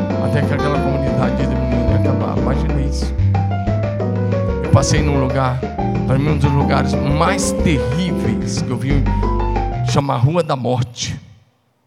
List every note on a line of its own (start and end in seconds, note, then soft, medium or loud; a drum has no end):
0.00 0.53 G2 medium
0.00 0.12 D4 medium
0.10 0.33 F3 medium
0.10 0.33 A3 medium
0.10 0.33 A#3 medium
0.10 0.33 C4 medium
0.10 0.42 E4 loud
0.10 high bongo medium
0.10 high conga soft
0.10 high timbale medium
0.10 long guiro medium
0.10 claves medium
0.10 maracas medium
0.26 high bongo soft
0.26 high conga soft
0.26 maracas soft
0.42 0.65 F3 medium
0.42 0.65 A3 medium
0.42 0.65 A#3 medium
0.42 0.65 C4 medium
0.42 high bongo medium
0.42 high conga medium
0.42 high timbale medium
0.42 low timbale medium
0.42 short guiro medium
0.42 maracas medium
0.58 1.04 D2 medium
0.58 0.74 G4 loud
0.58 high conga soft
0.58 short guiro medium
0.58 maracas soft
0.75 0.97 F3 medium
0.75 0.97 A3 medium
0.75 0.97 A#3 medium
0.75 0.97 C4 medium
0.75 0.92 F4 loud
0.75 high bongo medium
0.75 high conga soft
0.75 low conga medium
0.75 high timbale medium
0.75 long guiro medium
0.75 claves medium
0.75 maracas medium
0.91 1.24 E4 loud
0.91 high bongo soft
0.91 high conga soft
0.91 maracas soft
1.06 1.82 C2 medium
1.06 1.30 F3 medium
1.06 1.30 A3 medium
1.06 1.30 A#3 medium
1.06 1.30 C4 medium
1.06 high bongo soft
1.06 low bongo medium
1.06 high conga medium
1.06 high timbale medium
1.06 low timbale medium
1.06 short guiro medium
1.06 maracas medium
1.23 1.38 D4 medium
1.23 high bongo soft
1.23 high conga medium
1.23 high timbale loud
1.23 short guiro medium
1.23 claves medium
1.23 maracas soft
1.39 1.62 E3 medium
1.39 1.62 A3 medium
1.39 1.62 A#3 medium
1.39 1.62 D4 medium
1.39 2.49 E4 medium
1.39 high bongo medium
1.39 high conga soft
1.39 long guiro medium
1.39 maracas medium
1.56 high bongo soft
1.56 high conga soft
1.56 high timbale medium
1.56 maracas soft
1.72 1.95 E3 medium
1.72 1.95 A3 medium
1.72 1.95 A#3 medium
1.72 1.95 D4 medium
1.72 high bongo medium
1.72 high conga medium
1.72 high timbale medium
1.72 low timbale medium
1.72 short guiro medium
1.72 claves medium
1.72 maracas medium
1.88 2.33 G2 medium
1.88 high bongo medium
1.88 high timbale medium
1.88 short guiro medium
1.88 maracas soft
2.04 2.27 E3 medium
2.04 2.27 A3 medium
2.04 2.27 A#3 medium
2.04 2.27 D4 loud
2.04 high bongo medium
2.04 high conga soft
2.04 long guiro medium
2.04 claves medium
2.04 maracas medium
2.20 high bongo medium
2.20 high conga soft
2.20 low timbale medium
2.20 maracas soft
2.36 3.12 C2 medium
2.36 2.60 E3 medium
2.36 2.60 A3 medium
2.36 2.60 A#3 medium
2.36 2.60 D4 medium
2.36 low bongo medium
2.36 high conga medium
2.36 low timbale medium
2.36 short guiro medium
2.36 maracas medium
2.53 low bongo medium
2.53 low timbale medium
2.53 short guiro medium
2.53 maracas soft
2.69 3.95 E3 medium
2.69 3.96 B3 medium
2.69 3.96 D4 medium
2.69 high bongo medium
2.69 high conga soft
2.69 high timbale medium
2.69 long guiro medium
2.69 claves medium
2.69 maracas medium
2.86 high bongo soft
2.86 high conga soft
2.86 maracas soft
3.02 high bongo medium
3.02 high conga medium
3.02 high timbale medium
3.02 low timbale medium
3.02 short guiro medium
3.02 maracas medium
3.18 3.64 G2 medium
3.18 high conga soft
3.18 short guiro medium
3.18 maracas soft
3.34 3.50 G5 medium
3.34 high bongo medium
3.34 high conga soft
3.34 low conga medium
3.34 high timbale medium
3.34 long guiro medium
3.34 claves medium
3.34 maracas medium
3.51 3.67 F5 medium
3.51 high bongo soft
3.51 high conga soft
3.51 maracas soft
3.66 4.43 G#2 medium
3.66 3.83 E5 medium
3.66 high bongo soft
3.66 low bongo medium
3.66 high conga medium
3.66 high timbale medium
3.66 low timbale medium
3.66 short guiro medium
3.66 maracas medium
3.83 3.99 D5 medium
3.83 high bongo soft
3.83 high conga medium
3.83 high timbale loud
3.83 short guiro medium
3.83 claves medium
3.83 maracas soft
3.99 4.61 F#3 medium
3.99 4.62 A#3 soft
3.99 4.62 B3 medium
3.99 4.16 D#5 medium
3.99 high bongo medium
3.99 long guiro medium
3.99 maracas medium
4.16 4.32 B4 medium
4.16 high bongo soft
4.16 high conga soft
4.16 high timbale medium
4.16 maracas soft
4.32 4.48 C#5 medium
4.32 high bongo medium
4.32 high conga medium
4.32 high timbale medium
4.32 low timbale medium
4.32 short guiro medium
4.32 claves medium
4.32 maracas medium
4.48 4.79 C#2 medium
4.48 4.64 A#4 medium
4.48 short guiro medium
4.48 maracas soft
4.64 5.11 F3 medium
4.64 5.11 B3 soft
4.64 5.11 D#4 medium
4.64 4.75 B4 medium
4.64 high bongo medium
4.64 high conga soft
4.64 high timbale medium
4.64 long guiro medium
4.64 claves medium
4.64 maracas medium
4.76 4.86 C#5 medium
4.81 4.96 C#2 medium
4.81 high bongo soft
4.81 high conga soft
4.81 maracas soft
4.87 4.97 B4 medium
4.97 5.73 D#2 medium
4.97 5.13 A#4 medium
4.97 high bongo soft
4.97 low bongo medium
4.97 high conga medium
4.97 high timbale medium
4.97 low timbale medium
4.97 short guiro medium
4.97 maracas medium
5.14 5.30 C#5 medium
5.14 high bongo soft
5.14 high conga medium
5.14 short guiro medium
5.14 maracas soft
5.30 5.46 D5 medium
5.30 high bongo medium
5.30 high conga soft
5.30 high timbale medium
5.30 long guiro medium
5.30 claves medium
5.30 maracas medium
5.46 5.62 D#5 medium
5.46 high bongo soft
5.46 high conga soft
5.46 maracas soft
5.62 5.79 F5 medium
5.62 high bongo medium
5.62 high conga medium
5.62 high timbale medium
5.62 low timbale medium
5.62 short guiro medium
5.62 maracas medium
5.78 6.24 A#1 medium
5.78 6.25 F3 medium
5.78 6.25 G3 soft
5.78 6.26 D4 medium
5.78 6.09 G5 medium
5.78 high conga soft
5.78 short guiro medium
5.78 maracas soft
5.95 high bongo medium
5.95 high conga soft
5.95 low conga medium
5.95 high timbale medium
5.95 long guiro medium
5.95 claves medium
5.95 maracas medium
6.12 high bongo soft
6.12 high conga soft
6.12 low conga medium
6.12 maracas soft
6.28 7.04 E2 loud
6.28 high bongo soft
6.28 low bongo medium
6.28 high conga medium
6.28 high timbale medium
6.28 low timbale medium
6.28 short guiro medium
6.28 maracas medium
6.44 6.60 A5 medium
6.44 high bongo soft
6.44 high conga medium
6.44 high timbale medium
6.44 short guiro medium
6.44 claves medium
6.44 maracas soft
6.60 7.07 G3 medium
6.60 7.07 A#3 medium
6.60 7.08 D4 medium
6.60 6.77 G5 medium
6.60 high bongo medium
6.60 high timbale medium
6.60 long guiro medium
6.60 maracas medium
6.71 high timbale medium
6.77 6.93 F5 medium
6.77 high bongo soft
6.77 high conga soft
6.77 maracas soft
6.93 7.09 D5 medium
6.93 high bongo medium
6.93 high conga medium
6.93 high timbale medium
6.93 short guiro medium
6.93 claves medium
6.93 maracas medium
7.04 low timbale medium
7.09 7.40 D#2 loud
7.09 7.25 C5 medium
7.09 short guiro medium
7.09 maracas soft
7.26 7.48 G3 medium
7.26 7.48 A3 soft
7.26 7.48 C#4 medium
7.26 7.42 C#5 medium
7.26 high bongo medium
7.26 high conga soft
7.26 long guiro medium
7.26 claves medium
7.26 maracas medium
7.37 low timbale medium
7.42 7.58 D#2 medium
7.42 7.58 C5 medium
7.42 high bongo soft
7.42 high conga soft
7.42 maracas soft
7.48 low timbale medium
7.58 8.35 D2 medium
7.58 7.75 A#4 medium
7.58 high bongo soft
7.58 low bongo medium
7.58 high conga medium
7.58 short guiro medium
7.58 maracas medium
7.75 8.53 B4 medium
7.75 high bongo soft
7.75 short guiro medium
7.75 maracas soft
7.80 low timbale medium
7.91 high bongo medium
7.91 high conga soft
7.91 high timbale loud
7.91 long guiro medium
7.91 claves medium
7.91 maracas medium
8.07 9.19 F3 medium
8.07 9.19 G3 medium
8.07 9.19 C4 medium
8.07 9.19 E4 medium
8.07 high bongo soft
8.07 high conga soft
8.07 maracas soft
8.24 high bongo medium
8.24 high conga medium
8.24 high timbale medium
8.24 low timbale medium
8.24 short guiro medium
8.24 maracas medium
8.40 8.86 A1 medium
8.40 high conga soft
8.40 short guiro medium
8.40 maracas soft
8.57 high bongo medium
8.57 high conga soft
8.57 low conga medium
8.57 high timbale medium
8.57 long guiro medium
8.57 claves medium
8.57 maracas medium
8.74 high bongo soft
8.74 high conga soft
8.74 maracas soft
8.90 9.66 G1 loud
8.90 high bongo soft
8.90 low bongo medium
8.90 high conga medium
8.90 high timbale medium
8.90 low timbale medium
8.90 short guiro medium
8.90 maracas medium
9.06 9.22 A#5 medium
9.06 high bongo soft
9.06 high conga medium
9.06 high timbale loud
9.06 short guiro medium
9.06 claves medium
9.06 maracas soft
9.22 9.69 A3 medium
9.22 9.70 B3 medium
9.22 9.70 F4 medium
9.22 9.39 B5 loud
9.22 high bongo medium
9.22 long guiro medium
9.22 maracas medium
9.39 9.55 A5 medium
9.39 high bongo soft
9.39 high conga soft
9.39 high timbale medium
9.39 maracas soft
9.56 9.72 G5 medium
9.56 high bongo medium
9.56 high conga medium
9.56 high timbale medium
9.56 low timbale medium
9.56 short guiro medium
9.56 claves medium
9.56 maracas medium
9.72 10.01 B1 medium
9.72 10.01 F5 medium
9.72 short guiro medium
9.72 maracas soft
9.88 high bongo medium
9.88 high conga soft
9.88 high timbale medium
9.88 long guiro medium
9.88 claves medium
9.88 maracas medium